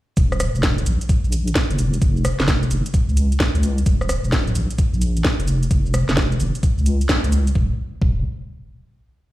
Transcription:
0.17 D#1, kick, closed hi-hat, shaker
0.32 cross-stick, shaker
0.40 cross-stick, closed hi-hat, shaker
0.55 D#1, shaker
0.63 kick, snare, shaker
0.78 closed hi-hat, shaker
0.86 A#1, closed hi-hat, shaker
1.01 closed hi-hat, shaker
1.09 kick, closed hi-hat, shaker
1.24 A#1, shaker
1.32 closed hi-hat, shaker
1.48 closed hi-hat, shaker
1.55 kick, snare, shaker
1.71 F1, closed hi-hat, shaker
1.79 closed hi-hat, shaker
1.94 closed hi-hat, shaker
2.02 F1, kick, closed hi-hat, shaker
2.17 shaker
2.25 cross-stick, closed hi-hat, shaker
2.40 F1, snare, shaker
2.48 kick, snare, shaker
2.63 closed hi-hat, shaker
2.71 F1, closed hi-hat, shaker
2.86 closed hi-hat, shaker
2.94 kick, closed hi-hat, shaker
3.09 C#2, shaker
3.17 closed hi-hat, shaker
3.32 closed hi-hat, shaker
3.40 kick, snare, shaker
3.55 C#2, closed hi-hat, shaker
3.63 closed hi-hat, shaker
3.78 closed hi-hat, shaker
3.86 D#1, kick, closed hi-hat, shaker
4.01 cross-stick, shaker
4.09 cross-stick, closed hi-hat, shaker
4.24 D#1, shaker
4.32 kick, snare, shaker
4.47 closed hi-hat, shaker
4.55 A#1, closed hi-hat, shaker
4.71 closed hi-hat, shaker
4.78 kick, closed hi-hat, shaker
4.94 A#1, shaker
5.02 closed hi-hat, shaker
5.17 closed hi-hat, shaker
5.25 kick, snare, shaker
5.40 F1, closed hi-hat, shaker
5.48 closed hi-hat, shaker
5.63 closed hi-hat, shaker
5.71 F1, kick, closed hi-hat, shaker
5.86 shaker
5.94 cross-stick, closed hi-hat, shaker
6.09 F1, snare, shaker
6.17 kick, snare, shaker
6.32 closed hi-hat, shaker
6.40 F1, closed hi-hat, shaker
6.55 closed hi-hat, shaker
6.63 kick, closed hi-hat, shaker
6.78 C#2, shaker
6.86 closed hi-hat, shaker
7.01 closed hi-hat, shaker
7.09 kick, snare, shaker
7.24 C#2, closed hi-hat, shaker
7.32 closed hi-hat, shaker
7.47 closed hi-hat, shaker
7.55 D#1, kick
8.02 D#1, kick

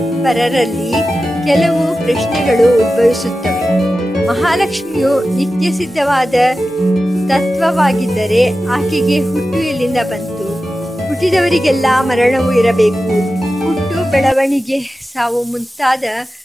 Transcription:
Already playing: E3 C#4 E4 A4
0.12 E3 C#4
0.32 E3 C#4
0.51 E3 C#4
0.72 E3 C#4
0.93 G2 E5 A5
1.08 E5 G5
1.13 E3 D4
1.23 D5 F#5
1.34 E3 D4
1.54 E3 D4 B4 E5
1.74 E3 D4
1.96 E3 D4
2.00 B4 D5
2.15 A2 E5 A5
2.32 E5 G5
2.37 G3 C#4
2.45 D5 F#5
2.57 G3 C#4
2.63 A#4 D5
2.78 G3 C#4 C#5 E5
3.01 G3 C#4
3.11 A#4 D5
3.23 G3 C#4
3.44 D3 D5 F#5
3.61 C#5 E5
3.67 F#3 D4
3.79 B4 D5
3.93 F#3 D4
3.99 G4 B4
4.15 G2 A4 C#5
4.36 F#4 A4
4.40 G3 D4
4.53 G4 B4
4.67 G3 D4
4.94 A2 F#4 A4
5.24 F#3 D4
5.51 F#3 D4
5.78 A2
6.05 E3 C#4
6.33 E3 C#4
6.57 D3 A4
6.78 F#3
6.96 D4 D5
7.15 F#4
7.32 F#3 C#5
7.53 D4
7.73 F#3
7.91 F#4 A4
8.09 G2 B4
8.28 F#3
8.44 D4 A4
8.62 F#4
8.80 D3 A4
8.98 F#3
9.17 D4
9.36 F#4 B4
9.53 A2 C#5
9.72 E3
9.90 C#4
10.10 E4
10.28 A3
10.46 E3
10.63 C#4 D5
10.82 E4
10.99 G2 E5
11.17 A3
11.32 C#4 C#5
11.50 A3 B4
11.66 G3 A4
11.85 A3
12.02 C#4
12.20 A3
12.39 F#2 D5
12.57 A3
12.75 D4
12.93 A4 E5
13.09 F#3 F#5
13.27 A3
13.42 D4 A5
13.60 A4 G5
13.77 G2 D5
13.94 A#3 E5
14.12 D4 F#5

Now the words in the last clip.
ಪರರಲ್ಲಿ ಕೆಲವು ಪ್ರಶ್ನೆಗಳು ಉದ್ಭವಿಸುತ್ತವೆ. ಮಹಾಲಕ್ಷ್ಮಿಯು ನಿತ್ಯ ಸಿದ್ಧವಾದ ತತ್ವವಾಗಿದ್ದರೆ ಆಕೆಗೆ ಹುಟ್ಟು ಎಲ್ಲಿಂದ ಬಂತು? ಹುಟ್ಟಿದವರಿಗೆಲ್ಲ ಮರಣವು ಇರಬೇಕು. ಹುಟ್ಟು ಬೆಳವಣಿಗೆ ಸಾವು ಮುಂತಾದ